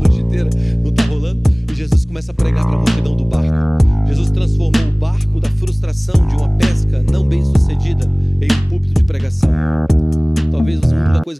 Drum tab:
HH |x-x-x-xxx-xxx-x-|x-x-x-xxx-xxx-x-|x-x-x-x-x-xxx-x-|
SD |----o--o----o---|----o--o----o---|----o--o----o---|
T1 |----------------|----------------|-------------o--|
T2 |----------------|----------------|--------------o-|
FT |----------------|----------------|---------------o|
BD |o-----o-o-------|o---------o-----|o-----o-o-o-----|